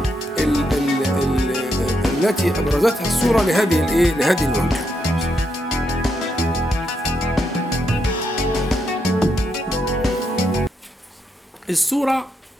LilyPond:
<<
  \new Staff \with { instrumentName = "Analog synth lead" } { \time 4/4 \key fis \minor \tempo 4 = 90 r1 | r1 | r1 | a'4. a'8 r8 b'4. | }
  \new Staff \with { instrumentName = "Analog synth pad" } { \time 4/4 \key fis \minor << { gis'1 | gis''1~ | gis''1~ | gis''1 | } \\ { <a fis'>1 | <b e'>1~ | <b e'>1 | <a fis'>1 | } >> }
  \new Staff \with { instrumentName = "Clean electric guitar" } { \clef bass \time 4/4 \key fis \minor fis16 r16 a16 fis16 r16 fis'16 fis16 r16 fis16 cis'16 r16 fis16 fis16 r16 a16 fis16 | e16 r16 gis16 e16 r16 e'16 e16 r16 e16 b16 r16 e16 e16 r16 gis16 e16 | e16 r16 gis16 e16 r16 e'16 e16 r16 e16 b16 b16 gis16 e16 e16 e16 b16 | fis16 r16 a16 fis16 r16 fis'16 fis16 r16 fis16 cis'16 r16 fis16 fis16 r16 a16 fis16 | }
  \new Staff \with { instrumentName = "Detuned saw bass" } { \clef bass \time 4/4 \key fis \minor r8 fis,,16 fis,,16 r8 fis,16 fis,,16 r8 fis,,16 fis,,16 r8 fis,16 fis,,16 | r8 e,,16 e,,16 r8 e,16 e,,16 r8 e,,16 e,,16 r8 e,16 e,,16 | r8 e,,16 e,,16 r8 e,16 e,,16 r8 e,,16 e,,16 r8 e,,16 e,,16 | r8 fis,,16 fis,,16 r8 fis,16 fis,,16 r8 fis,,16 fis,,16 r8 fis,16 fis,,16 | }
  \new DrumStaff \with { instrumentName = "Drums" } \drummode { \time 4/4 <hh bd>16 hh16 hh16 hh16 <hh bd sn>16 <hh sn>16 hh16 hh16 <hh bd>16 hh16 hh16 hh16 <hh bd sn>16 hh16 hh16 hh16 | <hh bd>16 hh16 hh16 <hh sn>16 <hh bd sn>16 hh16 hh16 hh16 <hh bd>16 hh16 hh16 hh16 <hh bd sn>16 hh16 hh16 hh16 | <hh bd>16 hh16 hh16 hh16 <hh bd sn>16 <hh sn>16 hh16 hh16 <hh bd>16 hh16 hh16 hh16 <hh bd sn tommh>16 <hh tommh>16 hh16 <hh toml>16 | <cymc hh bd>16 hh16 hh16 <hh sn>16 <hh bd sn>16 hh16 hh16 hh16 <hh bd>16 hh16 hh16 hh16 <hh bd sn>16 hh16 hh16 hh16 | }
>>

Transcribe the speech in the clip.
ال ال ال التي أبرزتها الصورة لهذه الإيه لهذه الواقعة. السورة